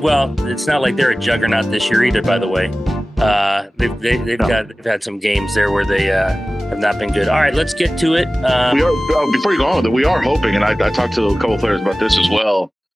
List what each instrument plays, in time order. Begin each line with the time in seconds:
Already playing: tine electric piano G3 A#3 D4 F4 A#4
0.07 fretless electric bass D2, hi-hat pedal, ride, low conga
0.24 muted clean electric guitar stroke
0.38 fretless electric bass G2, clean electric guitar F3 A#3 D4, tine electric piano G3 A#3 D4 F4 A4, kick, hi-hat pedal, ride
0.68 muted fretless electric bass stroke, muted clean electric guitar stroke, hi-hat pedal, ride, high conga
0.85 fretless electric bass G3, clean electric guitar A#3 D4, snare, ride
0.99 tine electric piano G3 A#3 D4 F4 A4, muted clean electric guitar stroke, snare, hi-hat pedal, ride
1.17 fretless electric bass G2, muted clean electric guitar stroke
1.31 clean electric guitar F3 A#3 D4, hi-hat pedal, ride, high conga, low conga
1.47 fretless electric bass G2, tine electric piano G3 A#3 D4 F4 C5, muted clean electric guitar stroke, snare, ride
1.62 clean electric guitar F3 A#3 D4, hi-hat pedal, ride
1.79 tine electric piano G3 A#3 D4 F4 A4, muted fretless electric bass stroke, muted clean electric guitar stroke
1.92 fretless electric bass G3, snare, hi-hat pedal, ride
2.11 muted clean electric guitar stroke, kick, snare, ride, high conga
2.24 fretless electric bass A#2, clean electric guitar F3 A#3 D4, tine electric piano G3 A#3 D4 F4 C5, snare, hi-hat pedal, ride
2.43 snare
2.55 fretless electric bass D2, muted clean electric guitar stroke, hi-hat pedal, ride, low conga
2.72 muted clean electric guitar stroke, ride
2.86 fretless electric bass G1, clean electric guitar G3 A#3 D4, tine electric piano D4 F4 G4, kick, snare, high conga
3.17 fretless electric bass G1, clean electric guitar G3 A#3 D4, tine electric piano D4 F4 G4, kick, snare, high conga
3.79 fretless electric bass G1, clean electric guitar G3 A#3 D4, tine electric piano D4 F4 G4, kick, snare, high conga
4.10 fretless electric bass G1, clean electric guitar G3 A#3 D4, tine electric piano D4 F4 G4, kick, snare, high conga
4.41 fretless electric bass G1, clean electric guitar G3 A#3 D4, tine electric piano D4 F4 G4, kick, snare, high conga
5.35 fretless electric bass G1, clean electric guitar F3 A#3 D4 A4, flute A#5, kick, hi-hat pedal, ride
5.67 fretless electric bass F1, tine electric piano G3 A3 A#3 D4 F4, muted clean electric guitar stroke, hi-hat pedal, ride, high conga
5.83 clean electric guitar A#3 D4 A4, kick, ride
5.98 fretless electric bass D2, flute G5, snare, hi-hat pedal, ride
6.15 fretless electric bass A#1, muted clean electric guitar stroke, high conga
6.28 clean electric guitar F3 A#3 D4 A4, kick, hi-hat pedal, ride, low conga
6.47 fretless electric bass G1, tine electric piano G3 A#3 D4 F4 A4, muted clean electric guitar stroke, high conga
6.59 flute F5, hi-hat pedal, ride
6.79 muted clean electric guitar stroke
6.91 hi-hat pedal, ride, low conga
7.08 fretless electric bass D2, tine electric piano G3 A#3 D4 F4 G4, muted clean electric guitar stroke, kick, snare, ride
7.22 clean electric guitar F3 A#3 D4 A4, snare, hi-hat pedal, ride
7.53 fretless electric bass G1, flute D5, muted clean electric guitar stroke, kick, snare, hi-hat pedal, ride, low conga
7.71 muted clean electric guitar stroke, ride
7.85 fretless electric bass F1, clean electric guitar F3 C4 D#4 A4, tine electric piano G3 C4 D#4 F4 A4, flute F5, kick, hi-hat pedal, ride
8.17 fretless electric bass A1, muted clean electric guitar stroke, hi-hat pedal, ride, high conga
8.34 clean electric guitar C4 D#4 A4, kick, ride
8.48 fretless electric bass A1, tine electric piano G3 C4 D#4 F4 A4, flute A5, muted clean electric guitar stroke, snare, hi-hat pedal, ride
8.66 muted clean electric guitar stroke, snare, high conga
8.79 fretless electric bass F1, clean electric guitar F3 C4 D#4 A4, flute C6, kick, hi-hat pedal, ride, low conga
8.97 muted clean electric guitar stroke, high conga
9.10 kick, hi-hat pedal, ride
9.28 tine electric piano G3 C4 D#4 F4 A4, muted clean electric guitar stroke
9.41 hi-hat pedal, ride
9.59 muted clean electric guitar stroke, kick
9.72 fretless electric bass F2, clean electric guitar F3 C4 D#4 A4, snare, hi-hat pedal, ride
9.91 tine electric piano G3 C4 D#4 F4 C5, high conga
10.04 fretless electric bass C2, flute A#5, kick, hi-hat pedal, ride, low conga
10.23 fretless electric bass A1, flute A5, muted clean electric guitar stroke, snare
10.35 fretless electric bass A#1, clean electric guitar F3 C4 D4 A4, kick, hi-hat pedal, ride
10.66 fretless electric bass A1, tine electric piano C4 D4 F4 A4 A#4, muted clean electric guitar stroke, hi-hat pedal, ride, high conga
10.84 clean electric guitar D4 A4, kick, snare, ride
10.88 clean electric guitar C4, flute A5
10.98 fretless electric bass F2, snare, hi-hat pedal, ride
11.16 fretless electric bass D2, muted clean electric guitar stroke, high conga
11.29 clean electric guitar F3 C4 D4 A4, kick, hi-hat pedal, ride, low conga
11.48 fretless electric bass A#1, tine electric piano C4 D4 F4 A4 A#4, flute F5, muted clean electric guitar stroke, high conga
11.60 flute G5, hi-hat pedal, ride
11.79 muted clean electric guitar stroke
11.91 flute A5, hi-hat pedal, ride, low conga
12.09 fretless electric bass F2, tine electric piano A3 C4 D4 F4 A4, muted clean electric guitar stroke, kick, ride
12.23 clean electric guitar F3 C4 D4 A4, snare, hi-hat pedal, ride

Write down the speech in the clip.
Well, it's not like they're a juggernaut this year either. By the way, uh, they've they, they've no. got they've had some games there where they uh, have not been good. All right, let's get to it. Um, we are uh, before you go on with it. We are hoping, and I, I talked to a couple players about this as well